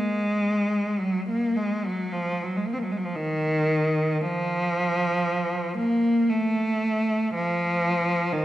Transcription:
cello
Already playing: G#3
0.99 F#3
1.29 A#3
1.57 G#3
1.85 F#3
2.12 F3
2.43 F#3
2.56 G#3
2.66 A#3
2.73 C4
2.79 A#3
2.84 F#3
2.92 G#3
2.97 F#3
3.05 F3
3.15 D#3
4.21 F3
5.77 A#3
6.29 A3
7.34 F3
8.33 D#3

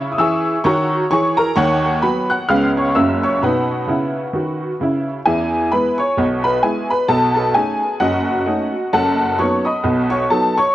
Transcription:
honky-tonk piano
Already playing: C#3 E4 E5 C#6 E6
0.12 D#6
0.19 E3 G#4 E5 C#6 E6
0.64 D#3 F#4 C#5 A#5 C#6
1.11 E3 G#4 C#5 C#6
1.37 A#4 A#5
1.56 D#2 D#3 C#5 F#5 C#6
2.02 F#3 B3 F#4 B4 B5
2.30 F#5 F#6
2.48 C#2 C#3 G#3 B3 C#4 F5 F6
2.77 C#5 C#6
2.95 F#1 F#2 F#3 A#3 C#4 E5 E6
3.23 C#5 C#6
3.42 B2 D#4 B4 F#5 B5
3.87 C#3 E4
4.33 D#3 F#4
4.81 C#3 E4
5.25 E2 E3 G#4 E5 G#5
5.72 G#3 B3 E4 B4 B5
5.98 C#5 C#6
6.17 B1 B2
6.44 B4 B5
6.63 G#3 B3 E4 G#4 G#5
6.90 B4 B5
7.09 B1 B2 A4 A5
7.35 A4 A5
7.54 A3 C#4 D#4 G#4 G#5
8.00 F#1 F#2 F#4 D#5 F#5
8.46 A3 C#4 D#4
8.93 F#1 F#2 A4 F#5 A5
9.39 F#3 B3 D#4 C#5 C#6
9.65 D#5 B5 D#6
9.84 B1 B2
10.10 C#5 C#6
10.30 F#3 B3 D#4 A4 A5
10.58 C#5 C#6

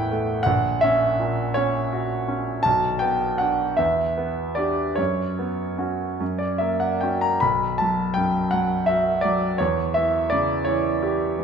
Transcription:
grand piano
Already playing: A1 E2 A3 E4 C#5 E5 F#5 G5
0.11 A3
0.43 A#1 F#5
0.81 C#4 E5
1.19 A#2
1.54 C#4 C#5
1.93 F#4
2.28 C#4
2.63 B1 A5
2.99 B3 G5
3.38 D4 F#4 F#5
3.77 E2 E5
4.18 B3
4.55 D4 G4 D5
4.95 F#2 C#5
5.39 B3
5.78 C#4 F#4
6.20 F#2
6.39 D5
6.58 A#3 E5
6.80 F#5
7.01 C#4 F#4 G5
7.21 A#5
7.40 B1 B5
7.78 F#3 A5
8.14 F#2 G5
8.51 F#3 F#5
8.86 F#4 E5
9.21 F#3 D5
9.58 E2 C#5
9.94 E3 E5
10.30 C#3 D5
10.65 E3 C#5
11.02 G4
11.38 E3

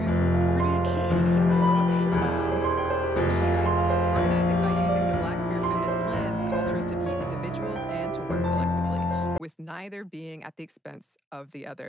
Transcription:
grand piano
Already playing: F1 F2 C3 F4 A4 F5
0.06 F1 F2
0.21 C3
0.35 F4
0.48 G#4
0.60 C6
0.74 F5
0.86 C5
0.99 F4
1.10 F1 F2
1.23 F3
1.36 G4
1.50 B4
1.62 B5
1.75 G5
1.88 B4
2.00 G4
2.12 E1 E2
2.26 E3
2.38 G4
2.51 C5
2.64 C6
2.78 G5
2.90 C5
3.03 G4
3.16 F1 F2
3.29 C3
3.41 F4
3.53 G#4
3.66 C6
3.78 F5
3.90 C5
4.02 F4
4.15 A#1
4.27 F2
4.40 F4
4.52 G4
4.64 D6
4.76 F5
4.89 D5
5.01 F4
5.13 A#1
5.26 A#2
5.38 E4
5.51 G4
5.63 C6
5.75 E5
5.88 C5
6.01 E4
6.13 A1
6.26 A2
6.39 F4
6.52 C5
6.66 A#1
6.80 F2
6.93 F4
7.06 C#5
7.20 C2
7.35 G2
7.49 E4
7.62 C5
7.76 G5
7.89 E5
8.03 G4
8.17 E4
8.29 F1 F2 C5
8.44 A5
8.57 C4 C5
8.70 F4
8.84 F5
8.97 A5
9.11 C5
9.23 F4

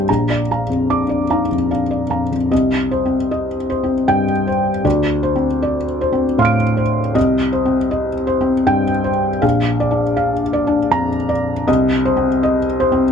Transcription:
felt piano
Already playing: G2 C4 D4 C5 D#5 G5
0.09 A#1 A#5
0.30 D5
0.51 F5 A#5
0.70 F2
0.90 D4 D6
1.09 D5
1.30 D#4 F5 A#5
1.51 F2
1.71 D4 F5
1.91 D5
2.10 F2 F5 A#5
2.32 F2
2.51 C2 D#5
2.91 C5
3.06 C4
3.31 D#5
3.70 C5
3.84 C4
4.08 G2 G5
4.47 C5
4.84 D2 D5
5.23 C5
5.36 C4
5.62 D5
6.01 C5
6.13 C4
6.38 A2 F5 C6 F6
6.45 D7
6.77 C5
7.15 C2 D#5
7.53 C5
7.65 C4
7.91 D#5
8.27 C5
8.41 C4
8.66 G2 G5
9.04 C5
9.42 A#1 F5
9.80 D5
9.91 D4
10.17 F5
10.53 D5
10.67 D4
10.91 F2 A#5
11.29 D5
11.68 C2 D#5
12.05 C5
12.17 C4
12.43 D#5
12.80 C5
12.92 C4

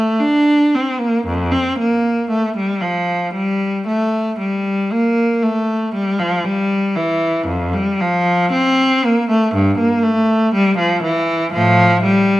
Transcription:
cello
Already playing: A3
0.20 D4
0.74 C4
0.99 A#3
1.27 F2
1.52 C4
1.78 A#3
2.30 A3
2.56 G3
2.81 F3
3.34 G3
3.87 A3
4.39 G3
4.92 A#3
5.42 A3
5.94 G3
6.19 F3
6.44 G3
6.96 E3
7.47 F2
7.74 G3
8.00 F3
8.52 C4
9.04 A#3
9.29 A3
9.54 G2
9.78 A#3
10.03 A3
10.54 G3
10.77 F3
11.03 E3
11.53 A2 F3
12.03 G3

